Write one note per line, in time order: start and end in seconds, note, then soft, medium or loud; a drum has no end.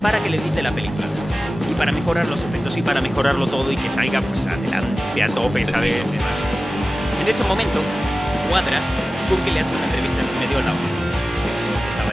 0.07 0.21 G#1 medium
0.07 0.23 G#2 medium
0.07 0.23 D#3 medium
0.07 0.24 G#3 medium
0.07 kick medium
0.07 open hi-hat medium
0.22 0.35 G#1 medium
0.22 0.38 G#2 medium
0.22 0.38 D#3 medium
0.38 0.51 G#1 medium
0.38 0.54 G#2 medium
0.38 0.54 D#3 medium
0.38 snare loud
0.38 open hi-hat medium
0.54 0.66 G#1 medium
0.54 0.69 G#2 medium
0.54 0.69 D#3 medium
0.54 kick medium
0.68 0.82 G#1 medium
0.68 0.84 G#2 medium
0.68 0.84 D#3 medium
0.68 kick loud
0.68 open hi-hat medium
0.84 0.97 G#1 medium
0.84 1.00 G#2 medium
0.84 1.00 D#3 medium
0.84 kick medium
0.99 1.12 G#1 medium
0.99 1.15 G#2 medium
0.99 1.15 D#3 medium
0.99 snare loud
0.99 open hi-hat medium
1.14 1.27 G#1 medium
1.14 1.30 G#2 medium
1.14 1.31 D#3 medium
1.14 snare medium
1.29 1.43 A#1 medium
1.29 1.46 A#2 medium
1.29 1.44 D3 medium
1.29 1.46 F3 medium
1.29 1.46 A#3 medium
1.29 kick loud
1.29 open hi-hat medium
1.45 1.59 A#1 medium
1.45 1.61 A#2 medium
1.45 1.60 D3 medium
1.45 1.61 F3 medium
1.60 1.74 A#1 medium
1.60 1.76 A#2 medium
1.60 1.75 D3 medium
1.60 1.76 F3 medium
1.60 snare loud
1.60 open hi-hat medium
1.77 1.89 A#1 medium
1.77 1.91 A#2 medium
1.77 1.91 D3 medium
1.77 1.91 F3 medium
1.77 kick medium
1.93 2.05 A#1 medium
1.93 2.07 A#2 medium
1.93 2.06 D3 medium
1.93 2.07 F3 medium
1.93 kick medium
1.93 open hi-hat medium
2.07 2.20 A#1 medium
2.07 2.22 A#2 medium
2.07 2.21 D3 medium
2.07 2.22 F3 medium
2.07 kick medium
2.23 2.35 A#1 medium
2.23 2.37 A#2 medium
2.23 2.37 D3 medium
2.23 2.37 F3 medium
2.23 snare loud
2.23 open hi-hat medium
2.39 2.51 A#1 medium
2.39 2.53 A#2 medium
2.39 2.53 D3 medium
2.39 2.53 F3 medium
2.39 kick medium
2.55 2.66 A#1 loud
2.55 2.68 A#2 medium
2.55 2.68 D3 medium
2.55 2.68 F3 medium
2.55 kick loud
2.55 open hi-hat medium
2.70 2.82 A#1 medium
2.70 2.83 A#2 medium
2.70 2.83 D3 medium
2.70 2.83 F3 medium
2.85 2.97 A#1 medium
2.85 2.99 A#2 medium
2.85 2.98 D3 medium
2.85 2.99 F3 medium
2.85 snare loud
2.85 open hi-hat medium
3.00 3.12 A#1 medium
3.00 3.14 A#2 medium
3.00 3.13 D3 medium
3.00 3.14 F3 medium
3.00 kick medium
3.15 3.28 A#1 medium
3.15 3.29 A#2 medium
3.15 3.29 D3 medium
3.15 3.29 F3 medium
3.15 kick loud
3.15 open hi-hat medium
3.31 3.43 A#1 medium
3.31 3.44 A#2 medium
3.31 3.44 D3 medium
3.31 3.45 F3 medium
3.31 kick medium
3.45 3.57 A#1 medium
3.45 3.60 A#2 medium
3.45 3.60 D3 medium
3.45 3.61 F3 medium
3.45 snare loud
3.45 open hi-hat medium
3.61 3.73 A#1 medium
3.61 3.76 A#2 medium
3.61 3.75 D3 medium
3.61 3.76 F3 medium
3.61 kick medium
3.77 3.89 C2 loud
3.77 3.91 C3 medium
3.77 3.91 G3 medium
3.77 3.91 C4 loud
3.77 kick loud
3.77 open hi-hat medium
3.92 4.04 C2 medium
3.92 4.06 C3 medium
3.92 4.06 G3 medium
4.07 4.19 C2 loud
4.07 4.21 C3 medium
4.07 4.21 G3 medium
4.07 snare loud
4.07 open hi-hat medium
4.22 4.35 C2 medium
4.22 4.35 C3 medium
4.22 4.36 G3 medium
4.22 kick medium
4.36 4.49 C2 medium
4.36 4.50 C3 medium
4.36 4.50 G3 medium
4.36 kick loud
4.36 open hi-hat medium
4.51 4.65 C2 medium
4.51 4.64 C3 medium
4.51 4.65 G3 medium
4.51 kick medium
4.65 4.80 C2 medium
4.65 4.80 C3 medium
4.65 4.81 G3 medium
4.65 snare loud
4.65 open hi-hat medium
4.82 4.95 C2 medium
4.82 4.96 C3 medium
4.82 4.96 G3 medium
4.82 kick medium
4.97 5.10 G1 loud
4.97 5.11 G2 medium
4.97 5.12 D3 loud
4.97 5.12 G3 loud
4.97 kick loud
4.97 open hi-hat medium
5.12 5.26 G1 medium
5.12 5.27 G2 medium
5.12 5.27 D3 medium
5.28 5.41 G1 medium
5.28 5.42 G2 medium
5.28 5.42 D3 medium
5.28 snare loud
5.28 open hi-hat medium
5.43 5.56 G1 medium
5.43 5.57 G2 medium
5.43 5.57 D3 medium
5.43 kick medium
5.59 5.71 G1 medium
5.59 5.72 G2 medium
5.59 5.73 D3 medium
5.59 kick loud
5.59 snare medium
5.73 5.87 G1 medium
5.73 5.88 G2 medium
5.73 5.88 D3 medium
5.73 snare medium
5.89 6.02 G1 medium
5.89 6.02 G2 medium
5.89 6.03 D3 medium
5.89 snare medium
6.04 6.18 G1 medium
6.04 6.17 G2 medium
6.04 6.18 D3 medium
6.04 snare medium
6.18 6.47 G1 loud
6.18 6.80 G2 medium
6.18 6.50 G2 medium
6.18 6.50 D3 medium
6.18 6.81 D3 loud
6.18 6.50 G3 medium
6.18 6.81 G3 medium
6.18 6.51 B3 loud
6.18 7.42 B3 loud
6.18 6.51 D4 loud
6.18 7.43 D4 loud
6.18 kick loud
6.18 crash loud
6.18 crash medium
6.36 crash medium
6.44 kick medium
6.51 6.65 G1 loud
6.51 6.65 G2 medium
6.51 6.65 D3 medium
6.51 6.65 G3 medium
6.51 6.65 B3 loud
6.51 6.64 D4 loud
6.51 snare loud
6.51 crash medium
6.65 6.79 G1 medium
6.65 6.80 G2 medium
6.65 6.80 D3 medium
6.65 6.81 G3 medium
6.65 6.81 B3 medium
6.65 6.81 D4 medium
6.65 crash medium
6.81 6.95 G1 medium
6.81 7.40 G2 medium
6.81 7.09 G2 loud
6.81 7.10 D3 loud
6.81 7.42 D3 medium
6.81 7.10 G3 loud
6.81 7.43 G3 medium
6.81 7.10 B3 loud
6.81 7.11 D4 loud
6.81 kick loud
6.81 crash medium
6.96 7.09 G1 medium
6.96 crash medium
7.05 kick medium
7.10 7.26 G1 loud
7.10 7.27 G2 medium
7.10 7.27 D3 medium
7.10 7.26 G3 medium
7.10 7.25 B3 medium
7.10 7.25 D4 loud
7.10 snare loud
7.10 crash medium
7.26 7.41 G1 loud
7.26 7.41 G2 medium
7.26 7.40 D3 medium
7.26 7.41 G3 medium
7.26 7.41 B3 medium
7.26 7.42 D4 medium
7.26 crash medium
7.41 7.56 G1 loud
7.41 8.01 G2 medium
7.41 7.70 G2 loud
7.41 7.71 D3 medium
7.41 8.03 D3 loud
7.41 7.71 G3 medium
7.41 8.04 G3 loud
7.41 7.72 B3 loud
7.41 8.50 B3 loud
7.41 7.72 D4 medium
7.41 8.50 D4 loud
7.41 kick loud
7.41 crash medium
7.58 7.71 G1 loud
7.58 crash medium
7.66 kick medium
7.72 7.87 G1 loud
7.72 7.87 G2 medium
7.72 7.86 D3 loud
7.72 7.86 G3 loud
7.72 7.86 B3 medium
7.72 7.86 D4 medium
7.72 snare loud
7.72 crash medium
7.87 8.02 G1 medium
7.87 8.01 G2 medium
7.87 8.02 D3 medium
7.87 8.02 G3 medium
7.87 8.03 B3 medium
7.87 8.03 D4 medium
7.87 crash medium
8.02 8.17 G1 medium
8.02 8.31 G2 loud
8.02 8.48 G2 medium
8.02 8.32 D3 loud
8.02 8.49 D3 medium
8.02 8.33 G3 loud
8.02 8.33 B3 loud
8.02 8.34 D4 loud
8.02 kick loud
8.02 crash medium
8.06 8.50 G3 medium
8.19 8.33 G1 medium
8.19 crash medium
8.27 kick medium
8.33 8.48 G1 loud
8.33 8.48 G2 medium
8.33 8.49 D3 medium
8.33 8.49 G3 medium
8.33 8.49 B3 loud
8.33 8.49 D4 medium
8.33 snare loud
8.33 crash medium
8.48 8.64 F1 loud
8.48 8.64 F2 medium
8.48 9.15 F2 medium
8.48 8.64 C3 loud
8.48 9.11 C3 loud
8.48 8.64 F3 loud
8.48 8.64 A3 loud
8.48 9.73 A3 loud
8.48 8.63 C4 loud
8.48 9.73 C4 loud
8.48 kick loud
8.48 crash loud
8.53 9.11 F3 loud
8.64 8.93 F1 loud
8.64 8.95 F2 medium
8.64 8.94 C3 medium
8.64 8.94 F3 medium
8.64 8.94 A3 loud
8.64 8.93 C4 loud
8.64 crash medium
8.81 crash medium
8.89 kick medium
8.94 9.10 F1 loud
8.94 9.08 F2 medium
8.94 9.09 C3 medium
8.94 9.10 F3 loud
8.94 9.10 A3 loud
8.94 9.10 C4 medium
8.94 crash medium
8.98 snare loud
9.10 9.25 F1 medium
9.10 9.27 F2 medium
9.10 9.26 C3 medium
9.10 9.73 C3 medium
9.10 9.27 F3 medium
9.10 9.76 F3 medium
9.10 9.26 A3 medium
9.10 9.26 C4 medium
9.10 crash medium
9.15 9.72 F2 medium
9.27 9.41 F1 medium
9.27 9.59 F2 loud
9.27 9.58 C3 loud
9.27 9.58 F3 medium
9.27 9.57 A3 loud
9.27 9.56 C4 loud
9.27 kick loud
9.27 crash medium
9.41 9.55 F1 medium
9.41 crash medium
9.51 kick loud
9.58 9.71 F1 loud
9.58 9.72 F2 medium
9.58 9.73 C3 medium
9.58 9.73 F3 medium
9.58 9.73 A3 medium
9.58 9.73 C4 loud
9.58 snare loud
9.58 crash medium
9.73 9.87 F1 loud
9.73 9.89 F2 medium
9.73 10.34 F2 medium
9.73 9.89 C3 medium
9.73 10.35 C3 loud
9.73 9.89 F3 medium
9.73 10.35 F3 loud
9.73 10.96 A3 loud
9.73 9.88 A3 medium
9.73 10.96 C4 loud
9.73 9.87 C4 loud
9.73 crash medium
9.89 10.03 F1 loud
9.89 10.20 F2 medium
9.89 10.20 C3 medium
9.89 10.20 F3 medium
9.89 10.19 A3 medium
9.89 10.19 C4 loud
9.89 kick loud
9.89 crash medium
10.04 10.18 F1 medium
10.04 crash medium
10.13 kick medium
10.20 10.33 F1 loud
10.20 10.33 F2 medium
10.20 10.34 C3 medium
10.20 10.35 F3 medium
10.20 10.34 A3 medium
10.20 10.35 C4 loud
10.20 snare loud
10.20 crash medium
10.34 10.48 F1 medium
10.34 10.50 F2 medium
10.34 10.97 F2 medium
10.34 10.50 C3 medium
10.34 10.97 C3 medium
10.34 11.15 F3 medium
10.34 10.51 F3 medium
10.34 10.49 A3 loud
10.34 10.48 C4 medium
10.34 crash medium
10.49 10.65 F1 medium
10.49 10.81 F2 loud
10.49 10.81 C3 loud
10.49 10.81 F3 loud
10.49 10.80 A3 medium
10.49 10.80 C4 loud
10.49 kick loud
10.49 snare medium
10.66 10.79 F1 medium
10.66 high tom medium
10.81 10.95 F1 loud
10.81 10.95 F2 medium
10.81 10.95 C3 medium
10.81 10.96 F3 medium
10.81 10.96 A3 medium
10.81 10.96 C4 medium
10.81 mid tom medium
10.96 11.11 F1 medium
10.96 11.11 F2 medium
10.96 11.10 C3 medium
10.96 11.10 F3 medium
10.96 11.10 A3 medium
10.96 11.10 C4 medium
10.96 floor tom medium
11.10 11.40 A#1 loud
11.10 11.41 A#2 medium
11.10 11.73 A#2 medium
11.10 11.42 F3 medium
11.10 11.42 A#3 loud
11.10 11.42 D4 loud
11.10 kick loud
11.10 crash medium
11.14 11.76 F3 medium
11.14 11.75 A#3 medium
11.14 12.10 D4 loud
11.30 crash medium
11.37 kick medium
11.43 11.57 A#1 loud
11.43 11.58 A#2 medium
11.43 11.59 F3 medium
11.43 11.58 A#3 loud
11.43 11.57 D4 medium
11.43 snare loud
11.43 crash medium
11.58 11.72 A#1 medium
11.58 11.72 A#2 medium
11.58 11.73 F3 medium
11.58 11.73 A#3 medium
11.58 11.73 D4 medium
11.58 crash medium
11.73 11.88 A#1 medium
11.73 12.04 A#2 loud
11.73 12.10 A#2 medium
11.73 12.05 F3 loud
11.73 12.10 F3 medium
11.73 12.05 A#3 loud
11.73 12.06 D4 loud
11.73 kick loud
11.73 crash medium
11.78 12.10 A#3 medium
11.91 12.03 A#1 medium
11.91 crash medium
11.99 kick medium
12.05 12.10 A#1 medium
12.05 12.10 A#2 medium
12.05 12.10 F3 medium
12.05 12.10 A#3 medium
12.05 12.10 D4 medium
12.05 crash medium